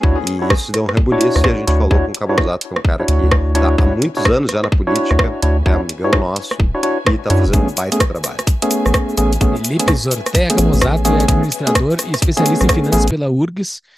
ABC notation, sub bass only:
X:1
M:4/4
L:1/16
Q:"Swing 16ths" 1/4=128
K:Dlyd
V:1 name="Sub bass" clef=bass
D,, z8 z2 D,, z2 D,,2 | D,, z8 z D,, D,,4- D,, | D,, z8 z2 D,, z2 D,,2 | D,, z6 z D,,, z4 z F,, D,,, |
A,,, z8 z2 A,,, z2 A,,,2 | A,,, z8 z A,,, A,,,4- A,,, | A,,, z8 z2 A,,, z2 A,,,2 |]